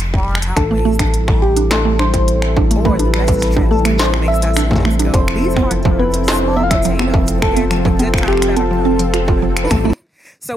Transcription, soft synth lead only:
0.56 A4
1.42 G4
1.71 A4
1.99 C5
2.85 B4
3.71 A4
3.99 C5
4.28 E5
5.14 C5
5.99 B4
6.28 C5
6.57 E5
6.63 F5
6.71 E5
7.42 A4
8.28 G4
8.57 A4
9.64 B4
9.71 A4

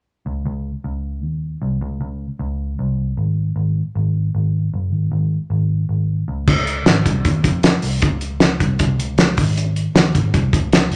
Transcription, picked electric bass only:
0.26 C#2
0.46 C#2
0.84 C#2
1.23 D#2
1.62 C2
1.81 C#2
2.01 C#2
2.39 C#2
2.79 C2
3.17 G#1
3.56 G#1
3.95 G#1
4.35 G#1
4.74 F#1
4.92 G#1
5.12 G#1
5.50 G#1
5.89 G#1
6.28 C#2
6.48 C#2
6.86 G#1
7.05 C2
7.25 D#2
7.44 F2
7.83 C2
8.02 C#2
8.60 C2
8.80 C2
8.98 C#2
9.18 C#2
9.38 G#1
9.95 D#2
10.14 G#1
10.34 C2
10.53 C#2
10.91 F#1

